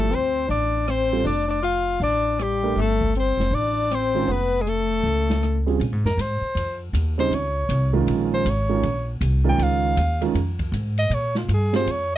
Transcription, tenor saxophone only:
Already playing: A3
0.11 C4
0.48 D4
0.88 C4
1.24 D4
1.48 D4
1.62 F4
2.02 D4
2.40 G3
2.78 A3
3.16 C4
3.53 D4
3.91 C4
4.28 B3
4.61 G#3
4.67 A3

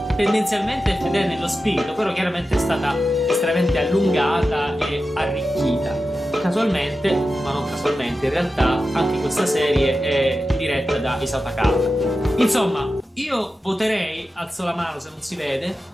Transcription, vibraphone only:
Already playing: F#5
0.26 G5
2.92 B4
4.06 A4
5.20 C#5
5.43 D5
9.38 A4
9.76 C#5
11.61 A#4
11.65 B4
12.04 G4
12.18 A4
12.27 G4

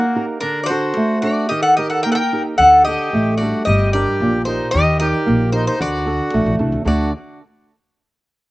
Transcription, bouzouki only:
Already playing: F#4
0.40 A#4
0.63 C5 D5
1.22 D5
1.49 D#5
1.63 F#5
1.77 D#5
1.90 F#5
2.03 G5
2.12 F#5 G5
2.58 F#5
2.85 D#5
3.38 D5
3.65 D#5
3.93 D5
4.45 C5
4.71 D#5
5.00 D5
5.52 C5
5.67 C5
5.82 D5
6.87 D5

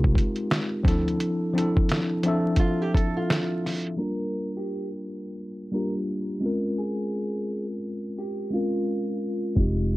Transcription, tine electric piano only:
Already playing: G#3 C4 D#4 F4 G4 A#4
0.83 F3 C4 D4 E4
0.88 A4
1.53 F3 C4 D4 E4
1.58 A4
2.23 F3 C4 D4 E5
2.28 A4
3.97 G3 A#3 D4 F4
4.02 A#4
5.72 G3 A#3 D4 F4
5.76 G4
6.40 G#3 C4 C#4 F4
6.46 A#4
8.50 G#3 C4 C#4 F4
8.56 A#4
9.55 G#3 C4 D#4
9.59 F4 G4

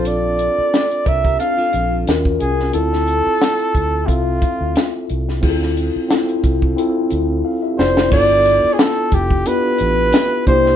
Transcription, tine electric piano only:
Already playing: C4 D4 F4 A4
1.40 C4 D4 F4 A4
2.07 C#4 F4 F#4 A#4
2.73 C4 E4 F4 A4
4.06 C4 F4 A4 E5
5.41 C4 E4 F4 G#4
5.50 A4
6.08 C4 E4 F4 A4
6.76 C4 E4 F4 A4
7.45 A4 F5
7.62 G4 E5
7.78 F4 D5
7.95 E4 C5
8.10 B3 D4 F4 A4
9.46 B3 D4 F4 G4
10.46 A#3 D4 E4 G4

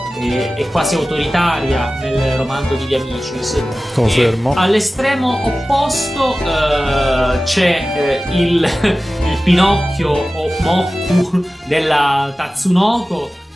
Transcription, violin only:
Already playing: B5
0.13 A5
0.29 G5
0.59 B4
0.77 D5
1.07 F#5
1.23 G5
1.54 E5
1.71 F#5
2.01 D#5
2.18 E5
2.48 D5
2.64 C#5
2.95 C5
3.11 B4
5.30 G5
5.47 F#5
5.77 D#5
5.94 E5
6.41 A5
6.71 F#5
6.88 G5
7.18 B4
7.35 D5
7.66 G5
9.22 A5
9.52 F#5
9.69 G5
10.00 B4
10.16 E5
10.45 G5
10.62 F#5
10.93 E5
11.09 D5

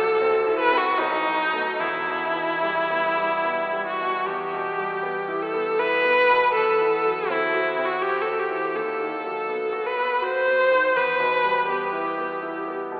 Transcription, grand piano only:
Already playing: C2 C3 F#3
0.21 C4
0.47 E4
0.72 C4
0.99 B1
1.26 F#3
1.53 A3 B3
1.79 E1 E2
2.08 B2
2.35 E3
2.62 G3
2.90 B3
3.17 G3
3.45 B3
3.73 G3
4.01 B2
4.27 E2
4.53 B2
4.78 G3
5.03 B3
5.28 E4
5.54 B3
5.79 E4
6.05 B3
6.30 B2
6.55 E2
6.81 E3
7.05 F#3
7.30 C4
7.54 F#4
7.78 C4
8.02 F#4
8.26 C4
8.50 E3
8.75 D#2
9.00 D#3
9.24 F#3
9.49 B3
9.73 F#4
9.98 B3
10.22 F#4
10.48 B3
10.71 D#3
10.96 E2
11.20 B2
11.44 G3
11.69 B3
11.93 E4
12.18 B3
12.43 E4
12.68 B3
12.92 B2

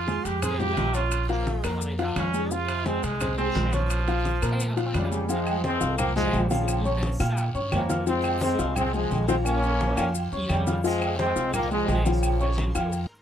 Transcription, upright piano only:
0.08 G#3 G#4 G#5
0.42 C4 C5 C6
0.59 G#3 F4 F5
0.94 C#4 C#5 C#6
1.29 F3 F4 F5
1.64 A#3 A#4 A#5
1.98 F3 F4 F5
2.33 G#3 G#4 G#5
2.51 F3 F4 F5
2.86 G#3 G#4 G#5
3.21 C4 C5 C6
3.38 G#3 G#4 G#5
3.73 C#4 C#5 C#6
4.07 F3 F4 F5
4.42 A#3 A#4 A#5
4.76 F3 F4 F5
5.11 G#3 G#4 G#5
5.29 F3 F4 F5
5.63 C4 C5 C6
5.81 F4 F5 F6
6.16 G#3 G#4 G#5
6.50 F3 F4 F5
6.85 C#4 C#5 C#6
7.20 F4 F5 F6
7.54 C#4 C#5 C#6
7.89 F4 F5 F6
8.07 F3 F4 F5
8.41 C4 C5 C6
8.59 F4 F5 F6
8.94 G#3 G#4 G#5
9.28 F3 F4 F5
9.63 C#4 C#5 C#6
9.98 F4 F5 F6
10.32 C#4 C#5 C#6
10.67 F4 F5 F6
10.84 F3 F4 F5
11.19 C4 C5 C6
11.36 F4 F5 F6
11.71 G#3 G#4 G#5
12.06 F3 F4 F5
12.40 C#4 C#5 C#6
12.75 F4 F5 F6

